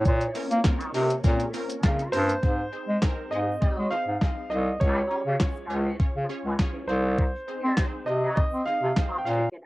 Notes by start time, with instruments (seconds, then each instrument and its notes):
Already playing: synth pluck A#3 C#4 F4 A#4, grand piano C#5
0.05 bass clarinet A#2, kick, shaker
0.21 closed hi-hat, shaker
0.35 synth pluck A#3 C4 C#4 F4 A#4, open hi-hat, shaker
0.51 bass clarinet A#3, closed hi-hat, shaker
0.64 synth pluck A#3 C4 C#4 F4 A#4, kick, snare, clap, shaker
0.81 closed hi-hat, shaker
0.94 bass clarinet C3, synth pluck A#3 C4 C#4 F4 A#4, open hi-hat, shaker
1.10 closed hi-hat, shaker
1.24 bass clarinet A#2, synth pluck A#3 C4 C#4 F4 A#4, kick, shaker
1.40 closed hi-hat, shaker
1.54 synth pluck A#3 C4 C#4 F4 A#4, open hi-hat, shaker
1.70 closed hi-hat, shaker
1.83 bass clarinet C#3, synth pluck A#3 C4 C#4 F4 A#4, kick, snare, clap, shaker
1.99 closed hi-hat, shaker
2.12 bass clarinet G2, synth pluck A#3 C4 C#4 F4 A#4, grand piano C5, open hi-hat, shaker
2.29 closed hi-hat, shaker
2.43 bass clarinet G#2, synth pluck C4 D#4 G#4 C5, kick
2.73 synth pluck C4 D#4 G#4 C5
2.89 bass clarinet G#3
3.02 synth pluck C4 D#4 G#4 A#4, kick, snare, clap
3.31 bass clarinet G#2, synth pluck C4 D#4 G#4 D#5, grand piano D#5
3.62 bass clarinet G#3, synth pluck C4 D#4 G#4 D#5, kick
3.78 bass clarinet G#3
3.90 synth pluck C4 D#4 G#4 C5, grand piano F5
4.08 bass clarinet G#2
4.21 synth pluck C4 D#4 G#4 D#5, kick, snare, clap
4.50 bass clarinet C2, synth pluck C4 D#4 G#4 C5, grand piano D#5
4.80 bass clarinet C#2, synth pluck C#4 F4 G#4 C#5, grand piano C#5, kick
5.10 synth pluck C#4 F4 G#4 C#5
5.26 bass clarinet C#3
5.40 synth pluck C#4 F4 G#4 C#5, kick, snare, clap
5.70 bass clarinet C#2, synth pluck C#4 F4 G#4 C#5
5.99 bass clarinet C#3, synth pluck C#4 F4 G#4 C#5, kick
6.15 bass clarinet C#3
6.29 synth pluck C#4 F4 G#4 C#5
6.45 bass clarinet C#2
6.59 synth pluck C#4 F4 G#4 C#5, kick, snare, clap
6.88 bass clarinet C2, synth pluck C4 D#4 G#4 C5, grand piano C5
7.18 kick
7.48 synth pluck C4 D#4 G#4 C5
7.64 bass clarinet C4
7.77 synth pluck C4 D#4 G#4 C5, kick, snare, clap
8.06 bass clarinet C3, synth pluck C4 D#4 G#4 C5, grand piano D#5
8.36 synth pluck C4 D#4 G#4 C5, bass clarinet C4, grand piano D#5, kick
8.53 bass clarinet C4
8.66 synth pluck C4 D#4 G#4 D#5, grand piano F5
8.83 bass clarinet C3
8.96 synth pluck C4 D#4 G#4 C5, kick, snare, clap
9.18 grand piano G5
9.25 bass clarinet A#2, synth pluck C#4 F4 A#4 C5, grand piano F5